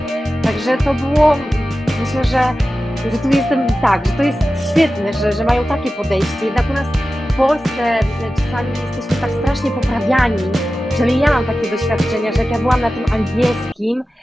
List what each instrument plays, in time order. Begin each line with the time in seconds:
Already playing: soft synth lead D#5
0.07 clean electric guitar A#3 D#4 G4, closed hi-hat
0.25 picked electric bass F1, closed hi-hat
0.44 clean electric guitar F3 A#3 D#4 G4, snare, closed hi-hat
0.61 closed hi-hat
0.80 picked electric bass F1, clean electric guitar A#3 D#4 G4, kick, closed hi-hat
0.98 closed hi-hat
1.16 clean electric guitar F3 A#3 D#4 G4, kick, closed hi-hat
1.34 closed hi-hat
1.52 picked electric bass G1, clean electric guitar A#3 D#4 G4, kick, closed hi-hat
1.70 snare, closed hi-hat
1.88 picked electric bass G1, clean electric guitar F3 A#3 D#4 G4, snare, closed hi-hat
2.23 picked electric bass A1, clean electric guitar A#3 D#4 G4, kick, open hi-hat
2.42 closed hi-hat
2.59 picked electric bass A#1, clean electric guitar A#2 F3 G#3 D4, kick, closed hi-hat
2.96 clean electric guitar F3 G#3 D4, closed hi-hat
3.14 closed hi-hat
3.32 clean electric guitar A#2 F3 G#3 D4, soft synth lead F5, snare, clap, closed hi-hat
3.68 picked electric bass A#1, clean electric guitar F3 G#3 D4, soft synth lead G5, kick, closed hi-hat
3.87 closed hi-hat
4.04 clean electric guitar A#2 F3 G#3 D4, picked electric bass A#2, soft synth lead F5, kick, closed hi-hat
4.23 closed hi-hat
4.41 picked electric bass F2, clean electric guitar F3 G#3 D4, soft synth lead D5, kick, closed hi-hat
4.60 closed hi-hat
4.76 clean electric guitar A#2 F3 G#3 D4, snare, clap, closed hi-hat
4.95 closed hi-hat
5.13 picked electric bass D2, clean electric guitar F3 G#3, soft synth lead D#5, closed hi-hat
5.32 closed hi-hat
5.49 picked electric bass D#2, clean electric guitar D#3 A#3 G4, kick, closed hi-hat
5.68 closed hi-hat
5.85 clean electric guitar A#3 G4, closed hi-hat
6.04 picked electric bass D#2, closed hi-hat
6.21 clean electric guitar D#3 A#3 D4 G4, snare, clap, closed hi-hat
6.39 closed hi-hat
6.58 picked electric bass D#2, clean electric guitar A#3 D4 G4, kick, closed hi-hat
6.76 closed hi-hat
6.94 clean electric guitar D#3 A#3 D4 G4, kick, closed hi-hat
7.12 closed hi-hat
7.30 picked electric bass A#1, clean electric guitar A#3 D4 G4, kick, closed hi-hat
7.49 closed hi-hat
7.66 picked electric bass D2, clean electric guitar A#3 D4 G4, snare, clap, closed hi-hat
7.84 closed hi-hat
8.02 picked electric bass F1, clean electric guitar A#3 D4 G4, kick, open hi-hat
8.20 closed hi-hat
8.38 picked electric bass G1, clean electric guitar G2 F3 A#3 D4, kick, closed hi-hat
8.57 closed hi-hat
8.73 clean electric guitar F3 A#3 D4, closed hi-hat
8.93 closed hi-hat
9.10 picked electric bass G1, clean electric guitar G2 F3 A#3 D4, soft synth lead A#4, snare, clap, closed hi-hat
9.29 closed hi-hat
9.45 picked electric bass G2, clean electric guitar F3 A#3 D4, soft synth lead C5, kick, closed hi-hat
9.65 closed hi-hat
9.82 clean electric guitar G2 F3 A#3 D4, picked electric bass G2, soft synth lead D5, kick, closed hi-hat
10.01 closed hi-hat
10.18 picked electric bass F2, clean electric guitar F3 A#3 D4, kick, closed hi-hat
10.37 snare, closed hi-hat
10.54 clean electric guitar G2 F3 A#3 D4, soft synth lead C5, snare, clap, closed hi-hat
10.73 closed hi-hat
10.90 picked electric bass F1, clean electric guitar A#3 D#4 G4, closed hi-hat
11.09 closed hi-hat
11.26 picked electric bass F1, clean electric guitar F3 A#3 D#4 G4, soft synth lead A#4, kick, closed hi-hat
11.63 clean electric guitar A#3 D#4 G4, closed hi-hat
11.81 picked electric bass F1, closed hi-hat
11.98 clean electric guitar F3 A#3 D#4 G4, snare, clap, closed hi-hat
12.17 closed hi-hat
12.35 picked electric bass F1, clean electric guitar A#3 D#4 G4, kick, closed hi-hat
12.54 closed hi-hat
12.71 clean electric guitar F3 A#3 D#4 G4, kick, closed hi-hat
13.07 picked electric bass F1, clean electric guitar A#3 D#4 G4, kick, closed hi-hat
13.26 closed hi-hat
13.43 picked electric bass G1, clean electric guitar F3 A#3 D#4 G4, snare, clap, closed hi-hat
13.62 closed hi-hat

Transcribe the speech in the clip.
Okay. Także to było, myślę, że, że tu jestem, tak, że to jest świetne, że, że mają takie podejście. Jednak u nas w Polsce czasami jesteśmy tak strasznie poprawiani, przynajmniej ja mam takie doświadczenia, że jak ja byłam na tym angielskim